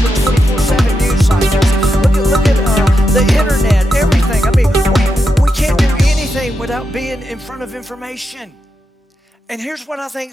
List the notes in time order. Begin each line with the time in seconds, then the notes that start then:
Already playing: G3 D4 G4, downlifter
0.06 A3 G5, closed hi-hat, high woodblock
0.16 G1, open hi-hat
0.27 G1, closed hi-hat, high woodblock
0.37 kick, closed hi-hat
0.48 closed hi-hat
0.58 G1, open hi-hat, high woodblock
0.68 G1 F3, closed hi-hat
0.79 F3, kick, snare, closed hi-hat, high woodblock
0.89 G4, closed hi-hat
1.00 G1, open hi-hat
1.10 G1, closed hi-hat, high woodblock
1.20 kick, closed hi-hat
1.31 G2 D4, closed hi-hat, high woodblock
1.41 G1 G4, open hi-hat
1.52 G1 G3, closed hi-hat
1.62 G3, kick, snare, closed hi-hat, high woodblock
1.72 G4, closed hi-hat
1.83 G1, open hi-hat, high woodblock
1.93 G1 G3, closed hi-hat
2.04 G3, kick, closed hi-hat
2.14 closed hi-hat, high woodblock
2.25 G1, open hi-hat
2.35 G1 G3, closed hi-hat, high woodblock
2.45 A4, kick, snare, closed hi-hat
2.56 G4, closed hi-hat
2.66 G1, open hi-hat, high woodblock
2.77 G1 G3, closed hi-hat
2.87 G3, kick, closed hi-hat, high woodblock
2.98 G1 G3, closed hi-hat
3.08 G1, open hi-hat
3.18 G1, closed hi-hat, high woodblock
3.29 kick, snare, closed hi-hat
3.39 A3, closed hi-hat, high woodblock
3.50 G1, open hi-hat
3.60 G1, closed hi-hat
3.70 kick, closed hi-hat, high woodblock
3.81 closed hi-hat
3.91 G1, open hi-hat, high woodblock
4.02 G1 F3, closed hi-hat
4.12 F3, kick, snare, closed hi-hat
4.22 G4, closed hi-hat, high woodblock
4.33 G1, open hi-hat
4.43 G1, closed hi-hat, high woodblock
4.54 kick, closed hi-hat
4.64 G2 D4, closed hi-hat
4.75 G1 G4, open hi-hat, high woodblock
4.85 G1 G3, closed hi-hat
4.95 G3, kick, snare, closed hi-hat, high woodblock
5.06 G4, closed hi-hat
5.16 G1, open hi-hat
5.27 G1 G3, closed hi-hat, high woodblock
5.37 G3, kick, closed hi-hat
5.47 closed hi-hat, high woodblock
5.58 G1, open hi-hat
5.68 G1 F3, closed hi-hat
5.79 G4, kick, snare, closed hi-hat, high woodblock
5.89 F3, closed hi-hat
6.00 G1 G3 D4, kick, crash, impact
6.06 G4
6.33 G5